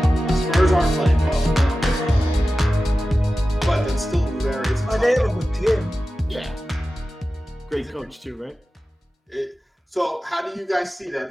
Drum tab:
CC |----------------|x---------------|----------------|----------------|
HH |xxoxxxoxxxoxxxox|xxxxxxxxxxxxxxxx|xxxxxxxxxxxxxxxx|xxxxxxxxxxxxxxxx|
CP |----x-------x-x-|----x-------x---|----x-------x---|----x-------x---|
T1 |--o--------o--o-|----------------|----------------|----------------|
BD |o---o---o---o---|o---o---o---o---|o---o---o-o-o---|o---o---o---o---|

CC |----------------|
HH |xxxxxxxxxxxxxxxx|
CP |----x-------x---|
T1 |----------------|
BD |o---o---o-o-o---|